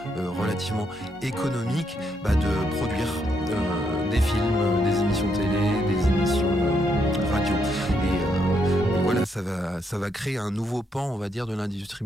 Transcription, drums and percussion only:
2.28 taiko
3.24 taiko
4.17 taiko
5.10 taiko
6.04 taiko
6.97 taiko
7.89 taiko
8.82 taiko low-mid
9.13 taiko high

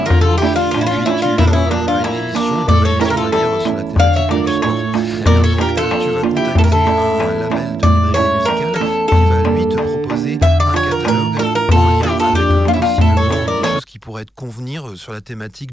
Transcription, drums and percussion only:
0.10 darbuka dum
0.42 darbuka tek
0.74 darbuka tek
0.90 darbuka tek
1.07 darbuka tek
1.39 darbuka dum
1.55 darbuka tek
1.71 darbuka tek
2.04 darbuka tek
2.35 darbuka tek
2.68 darbuka dum
3.00 darbuka tek
3.32 darbuka tek
3.49 darbuka tek
3.65 darbuka tek
3.96 darbuka dum
4.29 darbuka tek
4.62 darbuka tek
4.77 darbuka tek
4.94 darbuka tek
5.26 darbuka dum
5.58 darbuka tek
5.91 darbuka tek
6.08 darbuka tek
6.24 darbuka tek
6.55 darbuka dum
6.87 darbuka tek
7.20 darbuka tek
7.51 darbuka tek
7.68 darbuka tek
7.83 darbuka dum
8.16 darbuka tek
8.48 darbuka tek
8.65 darbuka tek
8.81 darbuka tek
9.12 darbuka dum
9.45 darbuka tek
9.78 darbuka tek
10.10 darbuka tek
10.41 darbuka dum
10.74 darbuka tek
11.05 darbuka tek
11.22 darbuka tek
11.37 darbuka tek
11.69 darbuka dum
12.01 darbuka tek
12.18 darbuka tek
12.33 darbuka dum
12.50 darbuka dum
12.65 darbuka tek
12.82 darbuka tek
12.98 darbuka dum
13.30 darbuka tek
13.63 darbuka tek

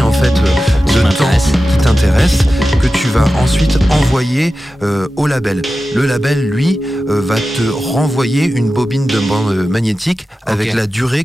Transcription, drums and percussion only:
0.14 closed hi-hat
0.24 closed hi-hat
0.35 snare
0.46 open hi-hat
0.57 cross-stick
0.67 kick, closed hi-hat
0.89 cross-stick, closed hi-hat
0.93 closed hi-hat
0.96 closed hi-hat
1.11 closed hi-hat
1.22 cross-stick
1.32 kick, closed hi-hat
1.54 snare, closed hi-hat
1.87 closed hi-hat
1.97 closed hi-hat
2.19 kick, open hi-hat
2.40 kick, closed hi-hat
2.62 cross-stick, closed hi-hat
2.65 closed hi-hat
2.69 closed hi-hat
2.73 kick, cross-stick
2.83 closed hi-hat
2.94 cross-stick
3.05 closed hi-hat
3.26 snare, closed hi-hat
3.59 closed hi-hat
3.70 closed hi-hat
3.81 kick, snare, closed hi-hat
3.91 open hi-hat
4.02 cross-stick
5.64 open hi-hat
7.36 open hi-hat
9.09 open hi-hat

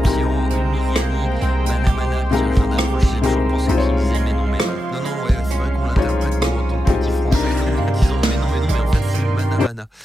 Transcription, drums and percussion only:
0.05 kick, closed hi-hat
0.50 closed hi-hat
0.96 cross-stick, closed hi-hat
1.41 closed hi-hat
1.66 closed hi-hat
1.87 kick, closed hi-hat
2.32 closed hi-hat
2.57 kick
2.78 cross-stick, closed hi-hat
3.03 kick
3.23 closed hi-hat
3.69 closed hi-hat
4.14 closed hi-hat
4.59 cross-stick, closed hi-hat
5.05 closed hi-hat
5.29 kick
5.51 closed hi-hat
5.96 kick, closed hi-hat
6.08 closed hi-hat
6.21 closed hi-hat
6.31 closed hi-hat
6.41 cross-stick, closed hi-hat
6.87 kick, closed hi-hat
7.32 kick, crash
7.57 closed hi-hat
8.02 kick, closed hi-hat
8.23 snare, closed hi-hat
8.48 closed hi-hat
8.69 closed hi-hat
8.93 kick, closed hi-hat
9.14 closed hi-hat
9.39 closed hi-hat
9.60 closed hi-hat

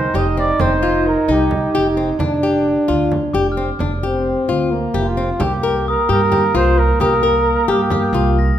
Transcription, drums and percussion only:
0.14 frame drum
0.59 frame drum
0.82 frame drum
1.51 frame drum
1.74 frame drum
2.20 frame drum
2.42 frame drum
3.12 frame drum
3.35 frame drum
3.80 frame drum
4.03 frame drum
5.40 frame drum
6.32 frame drum
7.00 frame drum
7.90 frame drum

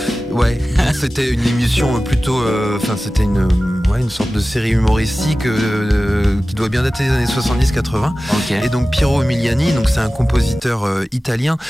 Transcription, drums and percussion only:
0.06 snare, closed hi-hat
0.42 kick, closed hi-hat
0.59 closed hi-hat
0.76 kick, closed hi-hat
1.10 closed hi-hat
1.27 closed hi-hat
1.45 snare, closed hi-hat
1.79 closed hi-hat
1.96 closed hi-hat
2.13 kick, closed hi-hat
2.46 closed hi-hat
2.64 closed hi-hat
2.81 snare, closed hi-hat
3.16 kick, closed hi-hat
3.34 closed hi-hat
3.50 kick, closed hi-hat
3.85 kick, closed hi-hat
4.01 closed hi-hat
4.19 snare, closed hi-hat
4.54 closed hi-hat
4.71 closed hi-hat
4.88 kick, closed hi-hat
5.22 closed hi-hat
5.39 closed hi-hat
5.56 snare, closed hi-hat
5.74 closed hi-hat
5.91 kick, closed hi-hat
6.08 closed hi-hat
6.24 kick, closed hi-hat
6.42 closed hi-hat
6.60 closed hi-hat
6.76 closed hi-hat
7.28 snare
7.45 snare
7.62 kick, closed hi-hat
7.96 closed hi-hat
8.31 snare, closed hi-hat
8.66 closed hi-hat
8.98 kick, closed hi-hat
9.33 closed hi-hat
9.67 snare, closed hi-hat
9.84 kick
10.02 closed hi-hat
10.35 kick, closed hi-hat

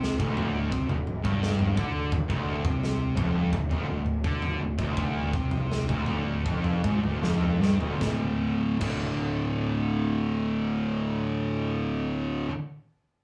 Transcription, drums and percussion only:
0.04 snare
0.20 kick
0.37 floor tom, mid tom
0.72 kick
0.89 floor tom
1.07 mid tom
1.24 kick, mid tom
1.43 snare
1.59 floor tom
1.77 kick
2.12 kick, floor tom
2.30 kick
2.65 kick, floor tom
2.83 snare
3.17 kick, floor tom
3.53 kick
3.71 floor tom
4.06 mid tom
4.24 kick
4.42 floor tom
4.79 kick
4.97 kick, floor tom
5.33 kick
5.51 floor tom
5.72 snare
5.89 kick
6.06 floor tom, mid tom
6.46 kick
6.64 floor tom
6.84 kick, mid tom
7.04 mid tom
7.23 snare
7.41 floor tom
7.62 snare
7.81 floor tom
8.01 kick, snare
8.81 kick, crash

